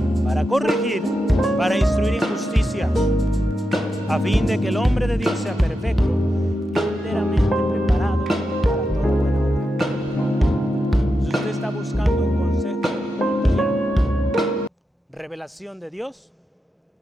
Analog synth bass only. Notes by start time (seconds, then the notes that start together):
Already playing: D#2
1.31 F2
1.82 C#2
2.82 D#2
2.96 G#1
4.34 A#1
4.86 G1
5.86 C2
5.99 F2
7.38 G2
7.89 D#2
8.90 G#1
9.04 C#2
10.42 D#2
10.93 C2
11.94 A#1
12.07 D#2
13.46 F2
13.97 C#2